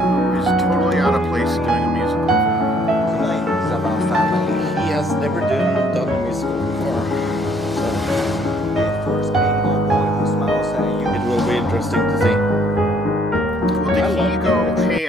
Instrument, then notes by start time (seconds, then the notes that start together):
grand piano
Already playing: B1 G#5
0.03 F#3
0.17 B3 D#4
0.32 F#2
0.46 F#3 F#5
0.62 F#2
0.77 B3 D#4
0.92 F#3
1.05 E2 G#4
1.22 E3
1.39 B3 D4
1.55 B2
1.68 E3 G#5
1.85 B2
1.99 B3 D4
2.14 E3
2.28 A2 F#5
2.45 A3
2.59 A3 C#4
2.75 E3
2.88 A3 E5
3.03 E3
3.19 A3 C#4
3.32 A3
3.47 F#2 A4
3.64 D#3
3.83 A3 D#4
4.00 F#3
4.15 D#3 A5
4.31 F#3
4.47 A3 D#4
4.64 D#3
4.77 G2 G5
4.94 D#3
5.09 A#3 C#4
5.26 C#3
5.41 G#2 D#5
5.50 E5
5.59 F#3 D#5
5.67 E5
5.75 G#3 C4 D#5
5.92 D#3
6.08 C#2 C#5
6.27 E3
6.42 G#3 C#4
6.60 G#2
6.78 E3
6.94 G#2
7.11 G#3 C#4
7.27 E3
7.44 G#2
7.61 E3
7.76 G#3 C#4
7.94 G#2
8.08 E3 C#5
8.25 G#2
8.44 G#3 C#4
8.61 E3
8.76 G#1 G#2 D#5
9.06 D#3 G#3 B3
9.35 G#1 G#2 F#5
9.64 D#3 G#3 B3
9.90 G#1 G#2 G#5
10.19 D#3 G#3 B3
10.48 G#1 G#2 D#5
10.77 D#3 G#3 B3
11.06 G1 G2 G5
11.37 D#3 A#3 C#4
11.65 G1 G2
11.93 D#3 A#3 C#4 A#4
12.21 G#1 G#2 B4
12.50 D#3 G#3 D#4
12.77 G#1 G#2 G#4
13.05 D#3 G#3 D#4
13.32 D#1 D#2 A#4
13.62 F#3 A#3 D#4
13.88 D#1 D#2 C#5
14.19 F#3 A#3 D#4
14.46 D#1 D#2 D#5
14.77 F#3 A#3 D#4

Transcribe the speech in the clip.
who is totally out of place doing a musical. Tonight is about family. He has never done done a musical before, so The first gringo boy who smiles at you. it will be interesting to see. Well, did I he go, hey,